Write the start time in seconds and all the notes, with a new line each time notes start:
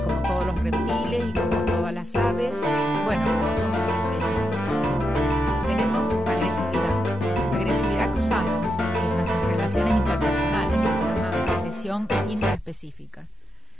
Already playing: C2
0.09 E3 C4 D4 E5, cowbell, high conga, low agogo, maracas
0.24 G5, high conga, low agogo, claves, maracas
0.40 cowbell, high conga, low timbale, low agogo, maracas
0.56 D2, cowbell, high conga, maracas
0.72 E3 F3 C4 G4 G5, cowbell, high conga, low conga, low agogo, claves, maracas
0.89 A4 D5 F5 A5, cowbell, high conga, low conga, low agogo
1.04 F2, cowbell, high conga, low timbale, maracas
1.20 cowbell, low agogo, maracas
1.35 F2 F4 A4 C5, cowbell, high conga, high timbale, claves, maracas
1.51 F2 F4 A4 C5, cowbell, high conga, high timbale, claves, maracas
1.67 F2 F4 A4 C5, cowbell, high conga, high timbale, claves, maracas
2.14 G1 F3 F4 G4 B4, cowbell, high conga, high timbale, claves, maracas
2.49 G2 G3
2.62 D3 E3 D4 E4 E5, cowbell, high conga, low agogo, maracas
2.77 high conga, low agogo, claves
2.94 G3 G4 G5, cowbell, high conga, low timbale, low agogo, maracas
3.09 D2 C3 C4, cowbell, high conga, maracas
3.25 E3 A3 A4 A5, cowbell, high conga, low conga, low agogo, claves, maracas
3.41 A2 A3 D4 D5 D6, cowbell, high conga, low agogo, maracas
3.56 F2 A3 A4 A5, cowbell, high conga, low timbale, maracas
3.73 A2 D3 A3 F4 F5 F6, cowbell, low agogo, maracas
3.88 cowbell, high conga, low agogo, claves, maracas
4.04 C4 C5 C6, high conga, maracas
4.20 A2 E3 A3, cowbell, high conga, low timbale, low agogo, claves, maracas
4.36 G2 B3 B4 B5, cowbell, high conga, maracas
4.52 G2 G3, cowbell, high conga, low agogo, maracas
4.67 D2 D3 F3 D4 F4 D5 D6, high conga, maracas
4.83 C2, cowbell, high conga, low timbale, low agogo, claves, maracas
5.00 G2 G3 E4 E5 E6, cowbell, high conga, maracas
5.15 D3 E3 D4 E4 E5, cowbell, high conga, low agogo, maracas
5.31 high conga, low agogo, claves, maracas
5.46 G3 G4 G5, cowbell, high conga, low timbale, low agogo, maracas
5.63 D2 C3 C4, cowbell, high conga, maracas
5.78 E3 A3 A4 A5, cowbell, high conga, low conga, low agogo, claves, maracas
5.88 B3
5.94 A2 A3 D4 D5 D6, cowbell, high conga, low conga, low agogo, maracas
6.10 F2 A3 A4 A5, cowbell, high conga, low timbale, maracas
6.26 A2 D3 A3 F4 F5 F6, cowbell, high conga, low agogo, maracas
6.42 cowbell, high bongo, high conga, low agogo, claves, maracas
6.58 C4 C5 C6, high bongo
6.74 A2 E3 A3, cowbell, low bongo, high conga, low timbale, low agogo, claves, maracas
6.89 G2 B3 B4 B5, cowbell, high conga, maracas
7.05 G2 G3, cowbell, high conga, low agogo, maracas
7.21 D3 F3 D4 F4 D5 D6, low bongo, high conga, maracas
7.36 C2, cowbell, low bongo, high conga, low timbale, low agogo, claves, maracas
7.52 G2 G3 E4 E5 E6, cowbell, low bongo, high conga, maracas
7.68 D3 E3 D4 E4 E5, cowbell, high conga, low agogo, maracas
7.84 high conga, low agogo, claves, maracas
8.00 G3 G4 G5, cowbell, high conga, low timbale, low agogo, maracas
8.15 D2 C3 C4, cowbell, high conga, maracas
8.31 E3 A3 A4 A5, cowbell, high conga, low conga, low agogo, claves, maracas
8.47 D4 D5 D6, cowbell, high conga, low agogo
8.62 F2 A3 A4 A5, cowbell, high conga, low timbale, maracas
8.79 A2 D3 A3 F4 F5 F6, cowbell, high conga, low agogo, maracas
8.95 cowbell, high conga, low agogo, claves, maracas
9.11 C4 C5 C6, high conga, maracas
9.26 A2 E3 A3, cowbell, high conga, low timbale, low agogo, claves, maracas
9.42 G2 B3 B4 B5, cowbell, high conga, maracas
9.58 G2 G3, cowbell, high conga, low agogo, maracas
9.73 D2 D3 F3 D4 F4 D5 D6, high conga
9.89 C2, cowbell, high conga, low timbale, low agogo, claves, maracas
10.05 G2 G3 E4 E5 E6, cowbell, high conga, maracas
10.21 D3 E3 D4 E4 E5, cowbell, high conga, low agogo, maracas
10.37 low agogo, claves
10.52 G3 G4 G5, cowbell, high conga, low timbale, low agogo, maracas
10.68 D2 C3 C4, cowbell, high conga, maracas
10.83 E3 A3 A4 A5, cowbell, high conga, low conga, low agogo, claves, maracas
11.00 A2 A3 D4 D5 D6, cowbell, high conga, low conga, low agogo
11.16 F2 A3 A4 A5, cowbell, high conga, low timbale, maracas
11.31 C3 D3 C4 F4 F5 F6, cowbell, low agogo, maracas
11.47 F2 A2 C3 F3 A3 A4 C5 F5, cowbell, high conga, high timbale, claves, maracas
12.10 G1 D3 F3 G3 G4 B4 D5, cowbell, high conga, high timbale, claves, maracas
12.41 G1 D3 F3 G3 G4 B4 D5, cowbell, high conga, high timbale, claves, maracas